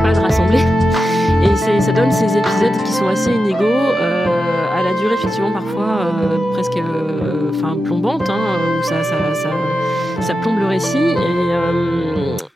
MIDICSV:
0, 0, Header, 1, 6, 480
1, 0, Start_track
1, 0, Key_signature, 0, "minor"
1, 0, Tempo, 659341
1, 215, Time_signature, 4, 2, 24, 8
1, 9018, End_track
2, 0, Start_track
2, 0, Title_t, "Kamancheh"
2, 0, Program_c, 0, 110
2, 0, Note_on_c, 0, 69, 92
2, 1654, Note_off_c, 0, 69, 0
2, 1658, Note_on_c, 0, 69, 91
2, 2107, Note_off_c, 0, 69, 0
2, 2137, Note_on_c, 0, 72, 87
2, 2539, Note_off_c, 0, 72, 0
2, 2567, Note_on_c, 0, 76, 66
2, 2622, Note_on_c, 0, 74, 97
2, 2633, Note_off_c, 0, 76, 0
2, 3107, Note_on_c, 0, 72, 98
2, 3117, Note_off_c, 0, 74, 0
2, 3828, Note_on_c, 0, 69, 80
2, 3839, Note_off_c, 0, 72, 0
2, 4068, Note_on_c, 0, 71, 78
2, 4079, Note_off_c, 0, 69, 0
2, 5501, Note_off_c, 0, 71, 0
2, 5970, Note_on_c, 0, 72, 94
2, 6457, Note_on_c, 0, 74, 90
2, 6468, Note_off_c, 0, 72, 0
2, 6926, Note_on_c, 0, 72, 93
2, 6937, Note_off_c, 0, 74, 0
2, 7403, Note_off_c, 0, 72, 0
2, 7407, Note_on_c, 0, 69, 82
2, 7886, Note_on_c, 0, 74, 90
2, 7897, Note_off_c, 0, 69, 0
2, 8117, Note_off_c, 0, 74, 0
2, 8122, Note_on_c, 0, 72, 88
2, 8819, Note_off_c, 0, 72, 0
2, 9018, End_track
3, 0, Start_track
3, 0, Title_t, "Ambient pad"
3, 0, Program_c, 1, 92
3, 0, Note_on_c, 1, 48, 89
3, 0, Note_on_c, 1, 53, 81
3, 0, Note_on_c, 1, 57, 81
3, 0, Note_on_c, 1, 64, 93
3, 196, Note_off_c, 1, 64, 0
3, 219, Note_on_c, 1, 62, 95
3, 2106, Note_off_c, 1, 57, 0
3, 2107, Note_off_c, 1, 48, 0
3, 2107, Note_off_c, 1, 53, 0
3, 2118, Note_off_c, 1, 62, 0
3, 2137, Note_on_c, 1, 55, 76
3, 2137, Note_on_c, 1, 64, 85
3, 2138, Note_on_c, 1, 48, 74
3, 2139, Note_on_c, 1, 57, 72
3, 4037, Note_off_c, 1, 48, 0
3, 4037, Note_off_c, 1, 64, 0
3, 4038, Note_off_c, 1, 57, 0
3, 4060, Note_on_c, 1, 62, 73
3, 4061, Note_on_c, 1, 47, 82
3, 4062, Note_on_c, 1, 67, 90
3, 5947, Note_off_c, 1, 55, 0
3, 5958, Note_off_c, 1, 62, 0
3, 5959, Note_off_c, 1, 47, 0
3, 5959, Note_off_c, 1, 67, 0
3, 5971, Note_on_c, 1, 48, 77
3, 5971, Note_on_c, 1, 53, 70
3, 5971, Note_on_c, 1, 69, 91
3, 5973, Note_on_c, 1, 64, 73
3, 7875, Note_off_c, 1, 64, 0
3, 7892, Note_on_c, 1, 41, 81
3, 7892, Note_on_c, 1, 62, 75
3, 9018, Note_off_c, 1, 41, 0
3, 9018, Note_off_c, 1, 48, 0
3, 9018, Note_off_c, 1, 53, 0
3, 9018, Note_off_c, 1, 62, 0
3, 9018, Note_off_c, 1, 69, 0
3, 9018, End_track
4, 0, Start_track
4, 0, Title_t, "Kora"
4, 0, Program_c, 2, 46
4, 0, Note_on_c, 2, 52, 88
4, 0, Note_on_c, 2, 57, 73
4, 0, Note_on_c, 2, 60, 71
4, 0, Note_on_c, 2, 64, 76
4, 0, Note_on_c, 2, 67, 73
4, 0, Note_on_c, 2, 69, 77
4, 215, Note_off_c, 2, 57, 0
4, 218, Note_on_c, 2, 57, 92
4, 251, Note_off_c, 2, 52, 0
4, 332, Note_off_c, 2, 60, 0
4, 650, Note_off_c, 2, 67, 0
4, 937, Note_off_c, 2, 69, 0
4, 1003, Note_off_c, 2, 64, 0
4, 1063, Note_on_c, 2, 69, 75
4, 1173, Note_off_c, 2, 57, 0
4, 1176, Note_on_c, 2, 57, 72
4, 1417, Note_off_c, 2, 57, 0
4, 1420, Note_on_c, 2, 57, 78
4, 1786, Note_on_c, 2, 55, 77
4, 1889, Note_off_c, 2, 55, 0
4, 1898, Note_on_c, 2, 55, 73
4, 2022, Note_off_c, 2, 69, 0
4, 2027, Note_on_c, 2, 60, 75
4, 2171, Note_off_c, 2, 55, 0
4, 2874, Note_off_c, 2, 57, 0
4, 3338, Note_off_c, 2, 60, 0
4, 9018, End_track
5, 0, Start_track
5, 0, Title_t, "Fretless electric bass"
5, 0, Program_c, 3, 35
5, 0, Note_on_c, 3, 29, 98
5, 125, Note_off_c, 3, 29, 0
5, 213, Note_on_c, 3, 29, 101
5, 501, Note_off_c, 3, 29, 0
5, 580, Note_on_c, 3, 29, 90
5, 650, Note_off_c, 3, 29, 0
5, 932, Note_on_c, 3, 29, 95
5, 1084, Note_off_c, 3, 29, 0
5, 9018, End_track
6, 0, Start_track
6, 0, Title_t, "Drums"
6, 103, Note_on_c, 9, 82, 65
6, 176, Note_off_c, 9, 82, 0
6, 213, Note_on_c, 9, 36, 114
6, 219, Note_on_c, 9, 82, 54
6, 286, Note_off_c, 9, 36, 0
6, 292, Note_off_c, 9, 82, 0
6, 344, Note_on_c, 9, 82, 34
6, 416, Note_off_c, 9, 82, 0
6, 586, Note_on_c, 9, 82, 67
6, 659, Note_off_c, 9, 82, 0
6, 694, Note_on_c, 9, 39, 74
6, 699, Note_on_c, 9, 82, 54
6, 767, Note_off_c, 9, 39, 0
6, 772, Note_off_c, 9, 82, 0
6, 825, Note_on_c, 9, 82, 31
6, 898, Note_off_c, 9, 82, 0
6, 1060, Note_on_c, 9, 64, 87
6, 1061, Note_on_c, 9, 36, 98
6, 1065, Note_on_c, 9, 82, 63
6, 1133, Note_off_c, 9, 64, 0
6, 1134, Note_off_c, 9, 36, 0
6, 1138, Note_off_c, 9, 82, 0
6, 1180, Note_on_c, 9, 82, 51
6, 1253, Note_off_c, 9, 82, 0
6, 1303, Note_on_c, 9, 64, 84
6, 1308, Note_on_c, 9, 82, 28
6, 1376, Note_off_c, 9, 64, 0
6, 1381, Note_off_c, 9, 82, 0
6, 1543, Note_on_c, 9, 64, 59
6, 1548, Note_on_c, 9, 82, 59
6, 1616, Note_off_c, 9, 64, 0
6, 1621, Note_off_c, 9, 82, 0
6, 1660, Note_on_c, 9, 82, 56
6, 1733, Note_off_c, 9, 82, 0
6, 1782, Note_on_c, 9, 39, 75
6, 1787, Note_on_c, 9, 82, 32
6, 1854, Note_off_c, 9, 39, 0
6, 1860, Note_off_c, 9, 82, 0
6, 2026, Note_on_c, 9, 82, 66
6, 2099, Note_off_c, 9, 82, 0
6, 2373, Note_on_c, 9, 64, 74
6, 2446, Note_off_c, 9, 64, 0
6, 3092, Note_on_c, 9, 64, 68
6, 3164, Note_off_c, 9, 64, 0
6, 3811, Note_on_c, 9, 64, 75
6, 3884, Note_off_c, 9, 64, 0
6, 4533, Note_on_c, 9, 64, 70
6, 4605, Note_off_c, 9, 64, 0
6, 5250, Note_on_c, 9, 64, 67
6, 5323, Note_off_c, 9, 64, 0
6, 5972, Note_on_c, 9, 64, 66
6, 6045, Note_off_c, 9, 64, 0
6, 6692, Note_on_c, 9, 64, 65
6, 6764, Note_off_c, 9, 64, 0
6, 7412, Note_on_c, 9, 64, 65
6, 7485, Note_off_c, 9, 64, 0
6, 8135, Note_on_c, 9, 64, 70
6, 8208, Note_off_c, 9, 64, 0
6, 8851, Note_on_c, 9, 64, 63
6, 8924, Note_off_c, 9, 64, 0
6, 9018, End_track
0, 0, End_of_file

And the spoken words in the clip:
pas à le rassembler. Et ça donne ces épisodes qui sont assez inégaux euh, à la durée effectivement parfois euh, presque euh, enfin plombante hein, où ça ça ça ça plombe le récit. Et euh,